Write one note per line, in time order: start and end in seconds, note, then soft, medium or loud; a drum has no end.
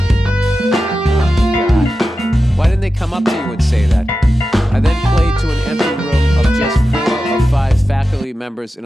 0.00 0.26 A#4 medium
0.10 0.53 G1 loud
0.10 kick loud
0.10 closed hi-hat loud
0.10 muted conga soft
0.10 low conga medium
0.26 0.74 B4 loud
0.26 muted conga soft
0.42 open hi-hat medium
0.60 high conga medium
0.71 0.88 G4 medium
0.71 0.93 A4 medium
0.71 0.93 B4 medium
0.71 0.93 F5 medium
0.71 snare loud
0.71 clap medium
0.71 closed hi-hat loud
0.89 1.21 G4 medium
0.89 muted conga soft
0.89 low conga medium
1.05 1.33 D2 medium
1.05 open hi-hat medium
1.21 1.82 F4 medium
1.21 low conga medium
1.37 kick medium
1.37 closed hi-hat medium
1.37 muted conga soft
1.37 high conga medium
1.54 1.71 A4 medium
1.54 1.71 B4 medium
1.54 1.70 F5 medium
1.54 muted fingered electric bass stroke soft
1.54 muted conga soft
1.69 1.85 B1 medium
1.69 kick medium
1.69 open hi-hat medium
1.69 high conga medium
1.86 1.98 A4 soft
1.86 1.99 B4 medium
1.86 1.98 F5 medium
1.99 2.15 A4 medium
1.99 2.16 B4 medium
1.99 2.16 G5 medium
1.99 snare loud
1.99 clap medium
1.99 closed hi-hat medium
1.99 muted conga soft
2.18 2.34 A4 medium
2.18 2.34 B4 medium
2.18 2.34 F5 medium
2.18 closed hi-hat medium
2.18 muted conga soft
2.18 high conga medium
2.33 2.48 B1 medium
2.33 open hi-hat medium
2.49 2.64 F#1 medium
2.64 3.07 G1 loud
2.64 kick loud
2.64 closed hi-hat medium
2.64 muted conga soft
2.64 low conga medium
2.82 muted conga soft
2.96 open hi-hat medium
3.14 closed hi-hat medium
3.14 high conga medium
3.27 3.48 A4 medium
3.27 3.49 B4 medium
3.27 3.49 F5 loud
3.27 snare loud
3.27 clap medium
3.27 closed hi-hat loud
3.27 muted conga soft
3.45 low conga medium
3.59 3.87 D2 loud
3.59 open hi-hat medium
3.77 low conga medium
3.91 kick medium
3.91 closed hi-hat medium
3.91 high conga medium
4.09 4.25 A4 medium
4.09 4.24 B4 medium
4.09 4.24 F5 medium
4.09 muted fingered electric bass stroke soft
4.09 muted conga soft
4.22 4.38 B1 medium
4.22 kick medium
4.22 open hi-hat medium
4.22 high conga medium
4.41 4.53 A4 medium
4.41 4.53 B4 medium
4.41 4.52 F5 medium
4.54 4.70 G1 medium
4.54 snare loud
4.54 clap medium
4.54 closed hi-hat medium
4.54 muted conga soft
4.72 4.84 G1 medium
4.72 muted conga soft
4.72 high conga medium
4.86 5.05 F4 medium
4.86 kick medium
4.86 open hi-hat medium
5.03 5.16 A#1 medium
5.03 5.37 G4 medium
5.17 5.61 G1 loud
5.17 kick loud
5.17 closed hi-hat medium
5.17 muted conga soft
5.17 low conga medium
5.36 5.82 A#4 loud
5.49 open hi-hat medium
5.67 high conga medium
5.81 6.00 A4 medium
5.81 6.00 B4 medium
5.81 5.88 B4 medium
5.81 6.01 F5 medium
5.81 snare loud
5.81 clap medium
5.81 closed hi-hat medium
5.81 muted conga soft
5.98 6.45 A#4 medium
5.98 muted conga soft
5.98 low conga medium
6.12 6.40 D2 loud
6.12 open hi-hat medium
6.30 low conga medium
6.44 6.63 B4 loud
6.44 kick medium
6.44 closed hi-hat medium
6.44 high conga medium
6.61 6.72 G4 medium
6.61 6.81 A4 medium
6.61 6.81 B4 medium
6.61 6.80 F5 medium
6.61 muted fingered electric bass stroke soft
6.61 muted conga soft
6.76 6.91 B1 medium
6.76 kick medium
6.76 open hi-hat medium
6.76 high conga medium
6.93 7.37 F4 medium
6.93 7.06 A4 medium
6.93 7.06 B4 medium
6.93 7.06 F5 medium
7.07 7.23 A4 medium
7.07 7.23 B4 medium
7.07 7.23 G5 medium
7.07 snare loud
7.07 clap medium
7.07 closed hi-hat medium
7.25 7.44 A4 medium
7.25 7.44 B4 medium
7.25 7.44 F5 medium
7.25 closed hi-hat medium
7.25 high conga medium
7.39 7.55 B1 medium
7.39 open hi-hat medium
7.57 7.69 F#1 medium
7.70 8.14 G1 loud
7.70 kick loud
7.70 closed hi-hat loud
7.70 low conga medium
8.03 open hi-hat medium
8.21 high conga medium